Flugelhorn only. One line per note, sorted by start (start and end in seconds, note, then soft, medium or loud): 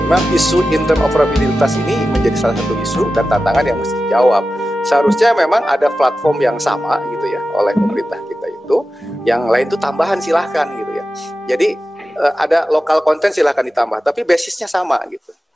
0.00 0.99 C5 loud
0.97 1.40 A4 medium
1.38 2.56 G4 medium
2.58 3.39 C5 medium
3.37 4.57 A#4 loud
4.58 5.57 A#4 medium
5.61 5.71 D5 medium
5.82 6.27 C5 medium
6.26 8.65 A#4 medium
9.20 13.24 G4 medium